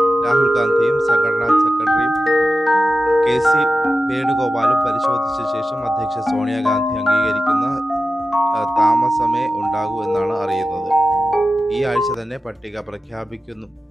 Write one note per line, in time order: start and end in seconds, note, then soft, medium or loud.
0.00 1.45 C#4 medium
0.00 0.54 A#4 medium
0.00 1.09 G#5 medium
0.00 1.51 C6 loud
0.00 0.30 D#6 medium
0.31 0.94 G#4 medium
0.31 1.07 F6 medium
0.69 1.33 A#4 medium
1.08 1.49 G#5 medium
1.08 1.48 F6 medium
1.48 3.81 D#4 medium
1.48 1.89 D#6 loud
1.87 2.51 G5 medium
1.87 2.27 G6 loud
2.26 2.90 A#4 medium
2.26 2.66 A#6 loud
2.67 3.30 A#5 medium
2.67 3.46 G6 medium
3.06 3.70 A#4 medium
3.45 3.85 G5 medium
3.45 4.64 F6 loud
3.84 6.21 C#4 medium
4.24 4.88 G5 medium
4.62 5.28 D#5 medium
4.62 5.03 D#6 medium
5.04 5.69 C#5 soft
5.04 5.45 C#6 medium
5.45 6.09 D#5 medium
5.85 6.25 G5 soft
6.26 7.45 C4 medium
6.26 6.66 G#5 medium
6.65 7.05 D#5 medium
6.65 7.06 C6 medium
7.06 7.44 D#5 soft
7.06 7.44 G#5 medium
7.06 7.48 F6 medium
7.46 8.71 C#4 medium
7.46 8.32 D#6 medium
7.90 8.32 F5 soft
8.32 8.72 F5 soft
8.32 8.72 A#5 soft
8.32 8.76 C#6 medium
8.76 11.30 D#4 medium
8.76 9.19 A#5 medium
9.20 9.88 A#5 soft
9.62 10.31 G5 soft
10.05 10.74 A#4 soft
10.47 10.89 G5 soft
10.90 11.33 G5 medium
10.90 11.33 A#5 soft
11.33 12.14 G#4 medium
11.33 11.73 G#5 medium
11.74 12.14 G#5 medium
11.95 12.14 C6 medium